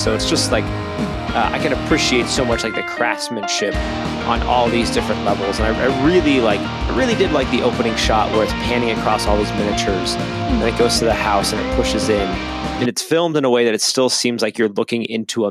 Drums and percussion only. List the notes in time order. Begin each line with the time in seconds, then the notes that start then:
0.06 kick, open hi-hat
0.21 kick
0.36 snare, open hi-hat
0.52 kick
0.67 kick, open hi-hat
0.98 snare, open hi-hat
1.13 kick
1.29 kick, open hi-hat
1.44 kick
1.60 snare, open hi-hat
1.75 kick
1.90 kick, open hi-hat
2.21 snare, open hi-hat
2.36 kick
2.52 kick, crash
3.74 kick, crash
3.90 crash
4.05 snare, crash
4.21 crash
4.36 kick, crash
4.52 crash
4.67 snare, crash
4.82 kick, crash
4.97 kick, crash
5.12 crash
5.28 snare, crash
5.43 crash
5.59 kick, crash
5.74 crash
5.89 snare, crash
6.04 kick, crash
6.20 kick, crash
6.35 crash
6.50 snare, crash
6.66 crash
6.81 kick, crash
6.96 crash
7.12 snare, crash
7.27 kick, crash
7.42 kick, crash
7.57 crash
7.73 snare, crash
7.88 crash
8.03 kick, crash
8.19 crash
8.34 snare, crash
8.49 kick, crash
8.64 kick, crash
8.81 crash
8.96 snare, crash
9.11 crash
9.26 kick, crash
9.42 crash
9.58 snare, crash
9.73 kick, crash
9.88 kick, crash
10.04 crash
10.19 snare, crash
10.34 crash
10.49 kick, crash
10.65 crash
10.80 snare, crash
10.95 kick, crash
11.10 kick, crash
11.26 crash
11.41 snare, crash
11.56 crash
11.72 kick, crash
11.87 crash
12.02 snare, crash
12.17 kick, crash
12.33 kick, crash
12.48 crash
12.64 snare, crash
12.79 crash